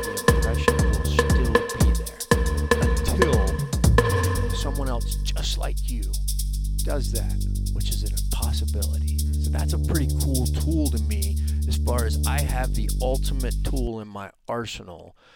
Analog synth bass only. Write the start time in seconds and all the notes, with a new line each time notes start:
0.28 D2
0.68 D2
1.04 D2
1.44 D2
1.81 C2
2.32 D2
2.71 D2
3.08 D2
3.48 D2
3.84 D2
4.35 G1
8.42 D2
12.49 G1